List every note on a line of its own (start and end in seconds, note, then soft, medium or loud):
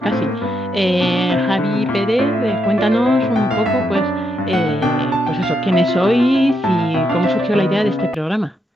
0.00 0.10 D4 medium
0.00 0.37 A4 medium
0.12 0.30 A2 medium
0.12 0.25 C4 medium
0.27 0.41 A#3 medium
0.41 0.98 G2 medium
0.41 0.84 B3 medium
0.41 1.26 B4 medium
0.86 1.00 C4 medium
1.00 1.18 B2 medium
1.00 1.14 D4 medium
1.16 1.29 D4 medium
1.29 1.47 C3 medium
1.29 2.14 E4 medium
1.29 2.14 C5 medium
1.58 1.72 D3 medium
1.73 1.87 C3 medium
1.89 2.06 A#2 medium
2.19 3.03 A2 medium
2.19 2.36 F4 medium
2.19 2.32 D5 medium
2.33 2.46 E5 medium
2.48 2.66 E4 medium
2.48 2.61 F5 medium
2.64 2.76 E5 medium
2.78 2.95 F4 medium
2.78 2.91 D5 medium
2.92 3.04 C5 medium
3.06 3.20 C3 medium
3.06 3.91 E4 medium
3.06 3.24 C5 medium
3.22 3.35 A2 medium
3.36 3.49 B2 medium
3.36 3.49 G5 medium
3.51 3.64 A2 medium
3.51 3.64 F5 medium
3.66 3.79 G2 medium
3.66 3.83 E5 loud
3.80 3.94 F2 medium
3.95 4.37 F#2 medium
3.95 4.80 D4 medium
3.95 4.52 D5 medium
4.38 4.52 G2 medium
4.53 4.66 A2 medium
4.53 4.71 F#5 loud
4.68 4.82 A2 medium
4.82 5.70 B2 medium
4.82 5.70 D4 medium
4.82 5.01 G5 loud
5.12 5.26 A5 medium
5.26 5.41 G5 medium
5.43 5.61 F5 loud
5.72 5.91 C3 medium
5.72 5.87 E4 medium
5.72 6.60 E5 medium
5.88 6.02 F4 medium
6.04 6.22 B2 medium
6.04 6.18 G4 medium
6.19 6.33 F4 medium
6.34 6.53 C3 medium
6.34 6.48 E4 medium
6.49 6.63 G4 medium
6.64 6.82 A2 medium
6.64 6.82 A4 medium
6.64 6.78 A5 medium
6.79 6.93 F5 medium
6.94 7.13 B2 medium
6.94 7.08 E4 medium
6.94 7.08 G5 medium
7.09 7.23 D4 medium
7.09 7.23 F5 medium
7.24 7.42 C3 medium
7.24 7.42 C4 medium
7.24 7.38 E5 medium
7.39 7.53 D5 medium
7.54 7.72 D#3 medium
7.54 8.12 B3 medium
7.54 7.97 D#5 medium
7.84 8.02 C#3 medium
7.99 8.13 E5 medium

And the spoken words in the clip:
casi. Eh, Javi Pérez, eh, cuéntanos un poco, pues, eh, pues eso, quiénes sois y cómo surgió la idea de este programa.